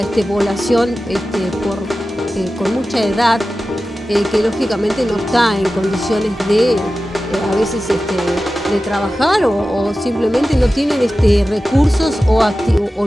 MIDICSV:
0, 0, Header, 1, 7, 480
1, 0, Start_track
1, 0, Key_signature, -4, "minor"
1, 0, Tempo, 375000
1, 36, Time_signature, 4, 2, 24, 8
1, 16352, End_track
2, 0, Start_track
2, 0, Title_t, "Marimba"
2, 0, Program_c, 0, 12
2, 753, Note_on_c, 0, 65, 85
2, 834, Note_off_c, 0, 65, 0
2, 880, Note_on_c, 0, 65, 74
2, 954, Note_off_c, 0, 65, 0
2, 6514, Note_on_c, 0, 67, 88
2, 6736, Note_off_c, 0, 67, 0
2, 7472, Note_on_c, 0, 67, 85
2, 7695, Note_off_c, 0, 67, 0
2, 8429, Note_on_c, 0, 67, 91
2, 8654, Note_off_c, 0, 67, 0
2, 9389, Note_on_c, 0, 67, 86
2, 9614, Note_off_c, 0, 67, 0
2, 9631, Note_on_c, 0, 67, 92
2, 9923, Note_off_c, 0, 67, 0
2, 10116, Note_on_c, 0, 67, 91
2, 10406, Note_off_c, 0, 67, 0
2, 10594, Note_on_c, 0, 67, 91
2, 10885, Note_off_c, 0, 67, 0
2, 11076, Note_on_c, 0, 67, 93
2, 11366, Note_off_c, 0, 67, 0
2, 14197, Note_on_c, 0, 68, 92
2, 14486, Note_off_c, 0, 68, 0
2, 15037, Note_on_c, 0, 68, 87
2, 15113, Note_off_c, 0, 68, 0
2, 15155, Note_on_c, 0, 68, 75
2, 15235, Note_off_c, 0, 68, 0
2, 16113, Note_on_c, 0, 65, 93
2, 16194, Note_off_c, 0, 65, 0
2, 16236, Note_on_c, 0, 65, 78
2, 16313, Note_off_c, 0, 65, 0
2, 16352, End_track
3, 0, Start_track
3, 0, Title_t, "Tine electric piano"
3, 0, Program_c, 1, 4
3, 31, Note_on_c, 1, 63, 78
3, 31, Note_on_c, 1, 67, 75
3, 31, Note_on_c, 1, 68, 72
3, 32, Note_on_c, 1, 70, 89
3, 170, Note_off_c, 1, 63, 0
3, 170, Note_off_c, 1, 67, 0
3, 170, Note_off_c, 1, 68, 0
3, 170, Note_off_c, 1, 70, 0
3, 875, Note_on_c, 1, 67, 74
3, 875, Note_on_c, 1, 68, 71
3, 875, Note_on_c, 1, 70, 92
3, 876, Note_on_c, 1, 63, 82
3, 1007, Note_off_c, 1, 67, 0
3, 1007, Note_off_c, 1, 68, 0
3, 1007, Note_off_c, 1, 70, 0
3, 1008, Note_off_c, 1, 63, 0
3, 1955, Note_on_c, 1, 63, 83
3, 1955, Note_on_c, 1, 67, 76
3, 1955, Note_on_c, 1, 68, 73
3, 1955, Note_on_c, 1, 70, 86
3, 2092, Note_off_c, 1, 63, 0
3, 2092, Note_off_c, 1, 67, 0
3, 2092, Note_off_c, 1, 68, 0
3, 2092, Note_off_c, 1, 70, 0
3, 2794, Note_on_c, 1, 67, 77
3, 2795, Note_on_c, 1, 63, 83
3, 2795, Note_on_c, 1, 68, 75
3, 2795, Note_on_c, 1, 70, 87
3, 2926, Note_off_c, 1, 67, 0
3, 2927, Note_off_c, 1, 63, 0
3, 2927, Note_off_c, 1, 68, 0
3, 2927, Note_off_c, 1, 70, 0
3, 3874, Note_on_c, 1, 63, 80
3, 3874, Note_on_c, 1, 70, 87
3, 3875, Note_on_c, 1, 68, 75
3, 3876, Note_on_c, 1, 67, 76
3, 4011, Note_off_c, 1, 63, 0
3, 4011, Note_off_c, 1, 70, 0
3, 4012, Note_off_c, 1, 67, 0
3, 4012, Note_off_c, 1, 68, 0
3, 4719, Note_on_c, 1, 67, 78
3, 4719, Note_on_c, 1, 70, 90
3, 4720, Note_on_c, 1, 63, 80
3, 4720, Note_on_c, 1, 68, 74
3, 4849, Note_off_c, 1, 67, 0
3, 4849, Note_off_c, 1, 68, 0
3, 4849, Note_off_c, 1, 70, 0
3, 4850, Note_off_c, 1, 63, 0
3, 5792, Note_on_c, 1, 63, 70
3, 5792, Note_on_c, 1, 65, 68
3, 5792, Note_on_c, 1, 67, 81
3, 5930, Note_off_c, 1, 63, 0
3, 5930, Note_off_c, 1, 65, 0
3, 5930, Note_off_c, 1, 67, 0
3, 6635, Note_on_c, 1, 65, 70
3, 6636, Note_on_c, 1, 63, 75
3, 6636, Note_on_c, 1, 67, 84
3, 6735, Note_off_c, 1, 63, 0
3, 6735, Note_off_c, 1, 65, 0
3, 6736, Note_off_c, 1, 67, 0
3, 6752, Note_on_c, 1, 63, 73
3, 6752, Note_on_c, 1, 65, 64
3, 6754, Note_on_c, 1, 67, 83
3, 6890, Note_off_c, 1, 63, 0
3, 6890, Note_off_c, 1, 65, 0
3, 6891, Note_off_c, 1, 67, 0
3, 7597, Note_on_c, 1, 63, 73
3, 7597, Note_on_c, 1, 67, 88
3, 7598, Note_on_c, 1, 65, 70
3, 7696, Note_off_c, 1, 63, 0
3, 7696, Note_off_c, 1, 67, 0
3, 7697, Note_off_c, 1, 65, 0
3, 7709, Note_on_c, 1, 65, 71
3, 7710, Note_on_c, 1, 63, 76
3, 7710, Note_on_c, 1, 67, 88
3, 7849, Note_off_c, 1, 63, 0
3, 7849, Note_off_c, 1, 65, 0
3, 7849, Note_off_c, 1, 67, 0
3, 8554, Note_on_c, 1, 63, 82
3, 8556, Note_on_c, 1, 65, 73
3, 8556, Note_on_c, 1, 67, 89
3, 8655, Note_off_c, 1, 63, 0
3, 8656, Note_off_c, 1, 65, 0
3, 8656, Note_off_c, 1, 67, 0
3, 8672, Note_on_c, 1, 67, 84
3, 8673, Note_on_c, 1, 63, 73
3, 8673, Note_on_c, 1, 65, 71
3, 8810, Note_off_c, 1, 67, 0
3, 8811, Note_off_c, 1, 63, 0
3, 8811, Note_off_c, 1, 65, 0
3, 9516, Note_on_c, 1, 67, 91
3, 9517, Note_on_c, 1, 63, 83
3, 9518, Note_on_c, 1, 65, 74
3, 9616, Note_off_c, 1, 63, 0
3, 9616, Note_off_c, 1, 67, 0
3, 9617, Note_off_c, 1, 65, 0
3, 9635, Note_on_c, 1, 63, 81
3, 9637, Note_on_c, 1, 65, 69
3, 9637, Note_on_c, 1, 67, 90
3, 9772, Note_off_c, 1, 63, 0
3, 9773, Note_off_c, 1, 65, 0
3, 9773, Note_off_c, 1, 67, 0
3, 10112, Note_on_c, 1, 63, 78
3, 10113, Note_on_c, 1, 65, 71
3, 10113, Note_on_c, 1, 67, 89
3, 10250, Note_off_c, 1, 63, 0
3, 10251, Note_off_c, 1, 65, 0
3, 10251, Note_off_c, 1, 67, 0
3, 10593, Note_on_c, 1, 65, 68
3, 10594, Note_on_c, 1, 67, 84
3, 10595, Note_on_c, 1, 63, 77
3, 10731, Note_off_c, 1, 65, 0
3, 10731, Note_off_c, 1, 67, 0
3, 10732, Note_off_c, 1, 63, 0
3, 11074, Note_on_c, 1, 63, 84
3, 11074, Note_on_c, 1, 65, 75
3, 11075, Note_on_c, 1, 67, 88
3, 11211, Note_off_c, 1, 63, 0
3, 11211, Note_off_c, 1, 65, 0
3, 11212, Note_off_c, 1, 67, 0
3, 11555, Note_on_c, 1, 63, 82
3, 11555, Note_on_c, 1, 65, 76
3, 11555, Note_on_c, 1, 67, 91
3, 11692, Note_off_c, 1, 63, 0
3, 11692, Note_off_c, 1, 65, 0
3, 11692, Note_off_c, 1, 67, 0
3, 11795, Note_on_c, 1, 63, 82
3, 11795, Note_on_c, 1, 65, 74
3, 11795, Note_on_c, 1, 67, 92
3, 11932, Note_off_c, 1, 63, 0
3, 11932, Note_off_c, 1, 65, 0
3, 11932, Note_off_c, 1, 67, 0
3, 12035, Note_on_c, 1, 63, 83
3, 12035, Note_on_c, 1, 65, 73
3, 12036, Note_on_c, 1, 67, 91
3, 12172, Note_off_c, 1, 63, 0
3, 12172, Note_off_c, 1, 65, 0
3, 12172, Note_off_c, 1, 67, 0
3, 12277, Note_on_c, 1, 63, 91
3, 12277, Note_on_c, 1, 65, 78
3, 12277, Note_on_c, 1, 67, 93
3, 12413, Note_off_c, 1, 63, 0
3, 12413, Note_off_c, 1, 65, 0
3, 12413, Note_off_c, 1, 67, 0
3, 12514, Note_on_c, 1, 63, 81
3, 12515, Note_on_c, 1, 65, 77
3, 12515, Note_on_c, 1, 67, 87
3, 12651, Note_off_c, 1, 63, 0
3, 12652, Note_off_c, 1, 65, 0
3, 12652, Note_off_c, 1, 67, 0
3, 12754, Note_on_c, 1, 67, 94
3, 12755, Note_on_c, 1, 63, 82
3, 12755, Note_on_c, 1, 65, 79
3, 12891, Note_off_c, 1, 67, 0
3, 12892, Note_off_c, 1, 63, 0
3, 12892, Note_off_c, 1, 65, 0
3, 12994, Note_on_c, 1, 65, 79
3, 12994, Note_on_c, 1, 67, 97
3, 12995, Note_on_c, 1, 63, 85
3, 13132, Note_off_c, 1, 63, 0
3, 13132, Note_off_c, 1, 65, 0
3, 13132, Note_off_c, 1, 67, 0
3, 13232, Note_on_c, 1, 63, 88
3, 13233, Note_on_c, 1, 65, 77
3, 13233, Note_on_c, 1, 67, 96
3, 13370, Note_off_c, 1, 63, 0
3, 13371, Note_off_c, 1, 65, 0
3, 13371, Note_off_c, 1, 67, 0
3, 13474, Note_on_c, 1, 67, 73
3, 13474, Note_on_c, 1, 68, 73
3, 13474, Note_on_c, 1, 70, 86
3, 13475, Note_on_c, 1, 63, 80
3, 13611, Note_off_c, 1, 67, 0
3, 13611, Note_off_c, 1, 68, 0
3, 13611, Note_off_c, 1, 70, 0
3, 13612, Note_off_c, 1, 63, 0
3, 14319, Note_on_c, 1, 63, 83
3, 14319, Note_on_c, 1, 67, 78
3, 14320, Note_on_c, 1, 68, 75
3, 14321, Note_on_c, 1, 70, 95
3, 14449, Note_off_c, 1, 63, 0
3, 14449, Note_off_c, 1, 67, 0
3, 14450, Note_off_c, 1, 68, 0
3, 14450, Note_off_c, 1, 70, 0
3, 15393, Note_on_c, 1, 68, 74
3, 15394, Note_on_c, 1, 63, 84
3, 15394, Note_on_c, 1, 67, 73
3, 15394, Note_on_c, 1, 70, 89
3, 15531, Note_off_c, 1, 67, 0
3, 15531, Note_off_c, 1, 68, 0
3, 15531, Note_off_c, 1, 70, 0
3, 15532, Note_off_c, 1, 63, 0
3, 16237, Note_on_c, 1, 63, 88
3, 16237, Note_on_c, 1, 68, 75
3, 16237, Note_on_c, 1, 70, 98
3, 16238, Note_on_c, 1, 67, 81
3, 16352, Note_off_c, 1, 63, 0
3, 16352, Note_off_c, 1, 67, 0
3, 16352, Note_off_c, 1, 68, 0
3, 16352, Note_off_c, 1, 70, 0
3, 16352, End_track
4, 0, Start_track
4, 0, Title_t, "Ambient pad"
4, 0, Program_c, 2, 92
4, 0, Note_on_c, 2, 56, 86
4, 0, Note_on_c, 2, 58, 81
4, 0, Note_on_c, 2, 63, 77
4, 0, Note_on_c, 2, 65, 76
4, 0, Note_on_c, 2, 67, 97
4, 5745, Note_off_c, 2, 67, 0
4, 5746, Note_off_c, 2, 56, 0
4, 5798, Note_on_c, 2, 67, 93
4, 5799, Note_on_c, 2, 53, 85
4, 11505, Note_off_c, 2, 58, 0
4, 11505, Note_off_c, 2, 63, 0
4, 11506, Note_off_c, 2, 65, 0
4, 11506, Note_off_c, 2, 67, 0
4, 11507, Note_off_c, 2, 53, 0
4, 13473, Note_on_c, 2, 56, 88
4, 13474, Note_on_c, 2, 58, 79
4, 13474, Note_on_c, 2, 63, 83
4, 13474, Note_on_c, 2, 79, 97
4, 16352, Note_off_c, 2, 56, 0
4, 16352, Note_off_c, 2, 58, 0
4, 16352, Note_off_c, 2, 63, 0
4, 16352, Note_off_c, 2, 79, 0
4, 16352, End_track
5, 0, Start_track
5, 0, Title_t, "808-style bass"
5, 0, Program_c, 3, 38
5, 13475, Note_on_c, 3, 29, 97
5, 13692, Note_off_c, 3, 29, 0
5, 14319, Note_on_c, 3, 36, 100
5, 14535, Note_off_c, 3, 36, 0
5, 16238, Note_on_c, 3, 36, 103
5, 16352, Note_off_c, 3, 36, 0
5, 16352, End_track
6, 0, Start_track
6, 0, Title_t, "Riser"
6, 0, Program_c, 4, 103
6, 0, Note_on_c, 4, 60, 77
6, 11555, Note_off_c, 4, 60, 0
6, 16352, End_track
7, 0, Start_track
7, 0, Title_t, "Drums"
7, 35, Note_on_c, 9, 51, 84
7, 160, Note_on_c, 9, 38, 38
7, 163, Note_off_c, 9, 51, 0
7, 275, Note_on_c, 9, 36, 96
7, 276, Note_on_c, 9, 51, 69
7, 288, Note_off_c, 9, 38, 0
7, 403, Note_off_c, 9, 36, 0
7, 404, Note_off_c, 9, 51, 0
7, 516, Note_on_c, 9, 38, 114
7, 516, Note_on_c, 9, 51, 89
7, 639, Note_off_c, 9, 38, 0
7, 639, Note_on_c, 9, 38, 44
7, 644, Note_off_c, 9, 51, 0
7, 755, Note_off_c, 9, 38, 0
7, 755, Note_on_c, 9, 38, 48
7, 755, Note_on_c, 9, 51, 68
7, 883, Note_off_c, 9, 38, 0
7, 883, Note_off_c, 9, 51, 0
7, 994, Note_on_c, 9, 36, 108
7, 995, Note_on_c, 9, 51, 86
7, 1122, Note_off_c, 9, 36, 0
7, 1123, Note_off_c, 9, 51, 0
7, 1234, Note_on_c, 9, 36, 96
7, 1235, Note_on_c, 9, 51, 67
7, 1362, Note_off_c, 9, 36, 0
7, 1363, Note_off_c, 9, 51, 0
7, 1475, Note_on_c, 9, 38, 115
7, 1475, Note_on_c, 9, 51, 85
7, 1598, Note_on_c, 9, 36, 91
7, 1603, Note_off_c, 9, 38, 0
7, 1603, Note_off_c, 9, 51, 0
7, 1714, Note_on_c, 9, 38, 102
7, 1714, Note_on_c, 9, 51, 77
7, 1726, Note_off_c, 9, 36, 0
7, 1839, Note_off_c, 9, 38, 0
7, 1839, Note_on_c, 9, 38, 35
7, 1842, Note_off_c, 9, 51, 0
7, 1954, Note_on_c, 9, 36, 106
7, 1954, Note_on_c, 9, 51, 87
7, 1967, Note_off_c, 9, 38, 0
7, 2078, Note_on_c, 9, 38, 41
7, 2082, Note_off_c, 9, 36, 0
7, 2082, Note_off_c, 9, 51, 0
7, 2195, Note_on_c, 9, 51, 66
7, 2206, Note_off_c, 9, 38, 0
7, 2323, Note_off_c, 9, 51, 0
7, 2435, Note_on_c, 9, 38, 118
7, 2435, Note_on_c, 9, 51, 90
7, 2559, Note_off_c, 9, 38, 0
7, 2559, Note_on_c, 9, 38, 39
7, 2563, Note_off_c, 9, 51, 0
7, 2675, Note_on_c, 9, 51, 65
7, 2687, Note_off_c, 9, 38, 0
7, 2798, Note_on_c, 9, 38, 45
7, 2803, Note_off_c, 9, 51, 0
7, 2915, Note_on_c, 9, 36, 106
7, 2916, Note_on_c, 9, 46, 82
7, 2926, Note_off_c, 9, 38, 0
7, 3043, Note_off_c, 9, 36, 0
7, 3044, Note_off_c, 9, 46, 0
7, 3156, Note_on_c, 9, 51, 68
7, 3279, Note_off_c, 9, 51, 0
7, 3279, Note_on_c, 9, 51, 42
7, 3396, Note_off_c, 9, 51, 0
7, 3396, Note_on_c, 9, 38, 110
7, 3396, Note_on_c, 9, 51, 82
7, 3519, Note_on_c, 9, 36, 92
7, 3524, Note_off_c, 9, 38, 0
7, 3524, Note_off_c, 9, 51, 0
7, 3636, Note_off_c, 9, 36, 0
7, 3636, Note_on_c, 9, 36, 99
7, 3636, Note_on_c, 9, 51, 69
7, 3761, Note_on_c, 9, 38, 57
7, 3764, Note_off_c, 9, 36, 0
7, 3764, Note_off_c, 9, 51, 0
7, 3876, Note_on_c, 9, 51, 88
7, 3889, Note_off_c, 9, 38, 0
7, 4000, Note_on_c, 9, 38, 38
7, 4004, Note_off_c, 9, 51, 0
7, 4115, Note_on_c, 9, 36, 101
7, 4116, Note_on_c, 9, 51, 70
7, 4128, Note_off_c, 9, 38, 0
7, 4243, Note_off_c, 9, 36, 0
7, 4244, Note_off_c, 9, 51, 0
7, 4356, Note_on_c, 9, 38, 113
7, 4356, Note_on_c, 9, 51, 92
7, 4481, Note_off_c, 9, 38, 0
7, 4481, Note_on_c, 9, 38, 44
7, 4484, Note_off_c, 9, 51, 0
7, 4598, Note_off_c, 9, 38, 0
7, 4598, Note_on_c, 9, 38, 46
7, 4598, Note_on_c, 9, 51, 66
7, 4726, Note_off_c, 9, 38, 0
7, 4726, Note_off_c, 9, 51, 0
7, 4835, Note_on_c, 9, 36, 106
7, 4835, Note_on_c, 9, 51, 87
7, 4963, Note_off_c, 9, 36, 0
7, 4963, Note_off_c, 9, 51, 0
7, 5075, Note_on_c, 9, 36, 96
7, 5077, Note_on_c, 9, 51, 66
7, 5203, Note_off_c, 9, 36, 0
7, 5205, Note_off_c, 9, 51, 0
7, 5316, Note_on_c, 9, 38, 105
7, 5316, Note_on_c, 9, 51, 78
7, 5439, Note_off_c, 9, 38, 0
7, 5439, Note_off_c, 9, 51, 0
7, 5439, Note_on_c, 9, 38, 105
7, 5439, Note_on_c, 9, 51, 79
7, 5555, Note_off_c, 9, 38, 0
7, 5555, Note_off_c, 9, 51, 0
7, 5555, Note_on_c, 9, 38, 106
7, 5555, Note_on_c, 9, 51, 78
7, 5681, Note_off_c, 9, 38, 0
7, 5681, Note_on_c, 9, 38, 35
7, 5683, Note_off_c, 9, 51, 0
7, 5794, Note_on_c, 9, 36, 113
7, 5794, Note_on_c, 9, 51, 86
7, 5809, Note_off_c, 9, 38, 0
7, 5919, Note_on_c, 9, 38, 42
7, 5922, Note_off_c, 9, 36, 0
7, 5922, Note_off_c, 9, 51, 0
7, 6033, Note_on_c, 9, 51, 72
7, 6047, Note_off_c, 9, 38, 0
7, 6161, Note_off_c, 9, 51, 0
7, 6273, Note_on_c, 9, 38, 113
7, 6273, Note_on_c, 9, 51, 88
7, 6396, Note_off_c, 9, 38, 0
7, 6396, Note_on_c, 9, 38, 39
7, 6401, Note_off_c, 9, 51, 0
7, 6512, Note_on_c, 9, 51, 66
7, 6524, Note_off_c, 9, 38, 0
7, 6636, Note_on_c, 9, 38, 45
7, 6640, Note_off_c, 9, 51, 0
7, 6752, Note_on_c, 9, 36, 110
7, 6752, Note_on_c, 9, 46, 79
7, 6764, Note_off_c, 9, 38, 0
7, 6880, Note_off_c, 9, 36, 0
7, 6880, Note_off_c, 9, 46, 0
7, 6992, Note_on_c, 9, 51, 67
7, 7116, Note_off_c, 9, 51, 0
7, 7116, Note_on_c, 9, 51, 43
7, 7232, Note_off_c, 9, 51, 0
7, 7232, Note_on_c, 9, 38, 112
7, 7232, Note_on_c, 9, 51, 85
7, 7356, Note_on_c, 9, 36, 94
7, 7360, Note_off_c, 9, 38, 0
7, 7360, Note_off_c, 9, 51, 0
7, 7472, Note_off_c, 9, 36, 0
7, 7472, Note_on_c, 9, 36, 97
7, 7472, Note_on_c, 9, 51, 67
7, 7596, Note_on_c, 9, 38, 58
7, 7600, Note_off_c, 9, 36, 0
7, 7600, Note_off_c, 9, 51, 0
7, 7712, Note_on_c, 9, 51, 88
7, 7724, Note_off_c, 9, 38, 0
7, 7837, Note_on_c, 9, 38, 38
7, 7840, Note_off_c, 9, 51, 0
7, 7952, Note_on_c, 9, 36, 96
7, 7953, Note_on_c, 9, 51, 69
7, 7965, Note_off_c, 9, 38, 0
7, 8080, Note_off_c, 9, 36, 0
7, 8081, Note_off_c, 9, 51, 0
7, 8192, Note_on_c, 9, 38, 117
7, 8192, Note_on_c, 9, 51, 92
7, 8316, Note_off_c, 9, 38, 0
7, 8316, Note_on_c, 9, 38, 45
7, 8320, Note_off_c, 9, 51, 0
7, 8431, Note_off_c, 9, 38, 0
7, 8431, Note_on_c, 9, 38, 50
7, 8431, Note_on_c, 9, 51, 68
7, 8559, Note_off_c, 9, 38, 0
7, 8559, Note_off_c, 9, 51, 0
7, 8672, Note_on_c, 9, 36, 105
7, 8673, Note_on_c, 9, 51, 88
7, 8800, Note_off_c, 9, 36, 0
7, 8801, Note_off_c, 9, 51, 0
7, 8912, Note_on_c, 9, 36, 97
7, 8912, Note_on_c, 9, 51, 69
7, 9040, Note_off_c, 9, 36, 0
7, 9040, Note_off_c, 9, 51, 0
7, 9151, Note_on_c, 9, 38, 111
7, 9151, Note_on_c, 9, 51, 86
7, 9276, Note_on_c, 9, 36, 93
7, 9279, Note_off_c, 9, 38, 0
7, 9279, Note_off_c, 9, 51, 0
7, 9392, Note_on_c, 9, 38, 107
7, 9392, Note_on_c, 9, 51, 83
7, 9404, Note_off_c, 9, 36, 0
7, 9516, Note_off_c, 9, 38, 0
7, 9516, Note_on_c, 9, 38, 37
7, 9520, Note_off_c, 9, 51, 0
7, 9631, Note_on_c, 9, 51, 90
7, 9632, Note_on_c, 9, 36, 111
7, 9644, Note_off_c, 9, 38, 0
7, 9757, Note_on_c, 9, 38, 43
7, 9759, Note_off_c, 9, 51, 0
7, 9760, Note_off_c, 9, 36, 0
7, 9873, Note_on_c, 9, 51, 69
7, 9885, Note_off_c, 9, 38, 0
7, 10001, Note_off_c, 9, 51, 0
7, 10112, Note_on_c, 9, 38, 119
7, 10112, Note_on_c, 9, 51, 89
7, 10237, Note_off_c, 9, 38, 0
7, 10237, Note_on_c, 9, 38, 40
7, 10240, Note_off_c, 9, 51, 0
7, 10352, Note_off_c, 9, 38, 0
7, 10352, Note_on_c, 9, 38, 104
7, 10352, Note_on_c, 9, 51, 79
7, 10475, Note_off_c, 9, 38, 0
7, 10475, Note_off_c, 9, 51, 0
7, 10475, Note_on_c, 9, 38, 111
7, 10475, Note_on_c, 9, 51, 79
7, 10592, Note_off_c, 9, 38, 0
7, 10592, Note_off_c, 9, 51, 0
7, 10592, Note_on_c, 9, 38, 106
7, 10592, Note_on_c, 9, 51, 79
7, 10716, Note_off_c, 9, 38, 0
7, 10716, Note_off_c, 9, 51, 0
7, 10716, Note_on_c, 9, 38, 106
7, 10716, Note_on_c, 9, 51, 79
7, 10832, Note_off_c, 9, 38, 0
7, 10832, Note_off_c, 9, 51, 0
7, 10832, Note_on_c, 9, 38, 103
7, 10832, Note_on_c, 9, 51, 82
7, 10956, Note_off_c, 9, 38, 0
7, 10956, Note_off_c, 9, 51, 0
7, 10956, Note_on_c, 9, 38, 103
7, 10956, Note_on_c, 9, 51, 75
7, 11072, Note_off_c, 9, 38, 0
7, 11072, Note_off_c, 9, 51, 0
7, 11072, Note_on_c, 9, 38, 116
7, 11072, Note_on_c, 9, 51, 91
7, 11197, Note_on_c, 9, 36, 96
7, 11200, Note_off_c, 9, 38, 0
7, 11200, Note_off_c, 9, 51, 0
7, 11312, Note_on_c, 9, 51, 72
7, 11313, Note_off_c, 9, 36, 0
7, 11313, Note_on_c, 9, 36, 96
7, 11437, Note_on_c, 9, 38, 60
7, 11440, Note_off_c, 9, 51, 0
7, 11441, Note_off_c, 9, 36, 0
7, 11565, Note_off_c, 9, 38, 0
7, 13234, Note_on_c, 9, 38, 63
7, 13358, Note_off_c, 9, 38, 0
7, 13358, Note_on_c, 9, 38, 75
7, 13475, Note_on_c, 9, 36, 111
7, 13475, Note_on_c, 9, 49, 89
7, 13475, Note_on_c, 9, 51, 89
7, 13486, Note_off_c, 9, 38, 0
7, 13600, Note_on_c, 9, 38, 43
7, 13603, Note_off_c, 9, 36, 0
7, 13603, Note_off_c, 9, 49, 0
7, 13603, Note_off_c, 9, 51, 0
7, 13716, Note_on_c, 9, 51, 72
7, 13728, Note_off_c, 9, 38, 0
7, 13844, Note_off_c, 9, 51, 0
7, 13956, Note_on_c, 9, 38, 120
7, 13956, Note_on_c, 9, 51, 89
7, 14078, Note_off_c, 9, 38, 0
7, 14078, Note_on_c, 9, 38, 40
7, 14084, Note_off_c, 9, 51, 0
7, 14196, Note_on_c, 9, 51, 67
7, 14206, Note_off_c, 9, 38, 0
7, 14320, Note_on_c, 9, 38, 47
7, 14324, Note_off_c, 9, 51, 0
7, 14436, Note_on_c, 9, 36, 113
7, 14436, Note_on_c, 9, 46, 80
7, 14448, Note_off_c, 9, 38, 0
7, 14564, Note_off_c, 9, 36, 0
7, 14564, Note_off_c, 9, 46, 0
7, 14678, Note_on_c, 9, 51, 69
7, 14802, Note_off_c, 9, 51, 0
7, 14802, Note_on_c, 9, 51, 43
7, 14917, Note_off_c, 9, 51, 0
7, 14917, Note_on_c, 9, 38, 114
7, 14917, Note_on_c, 9, 51, 87
7, 15039, Note_on_c, 9, 36, 98
7, 15045, Note_off_c, 9, 38, 0
7, 15045, Note_off_c, 9, 51, 0
7, 15156, Note_off_c, 9, 36, 0
7, 15156, Note_on_c, 9, 36, 97
7, 15157, Note_on_c, 9, 51, 72
7, 15281, Note_on_c, 9, 38, 59
7, 15284, Note_off_c, 9, 36, 0
7, 15285, Note_off_c, 9, 51, 0
7, 15397, Note_on_c, 9, 51, 91
7, 15409, Note_off_c, 9, 38, 0
7, 15521, Note_on_c, 9, 38, 39
7, 15525, Note_off_c, 9, 51, 0
7, 15635, Note_on_c, 9, 36, 101
7, 15637, Note_on_c, 9, 51, 72
7, 15649, Note_off_c, 9, 38, 0
7, 15763, Note_off_c, 9, 36, 0
7, 15765, Note_off_c, 9, 51, 0
7, 15876, Note_on_c, 9, 38, 122
7, 15876, Note_on_c, 9, 51, 92
7, 15999, Note_off_c, 9, 38, 0
7, 15999, Note_on_c, 9, 38, 42
7, 16004, Note_off_c, 9, 51, 0
7, 16115, Note_off_c, 9, 38, 0
7, 16115, Note_on_c, 9, 38, 48
7, 16115, Note_on_c, 9, 51, 69
7, 16243, Note_off_c, 9, 38, 0
7, 16243, Note_off_c, 9, 51, 0
7, 16352, End_track
0, 0, End_of_file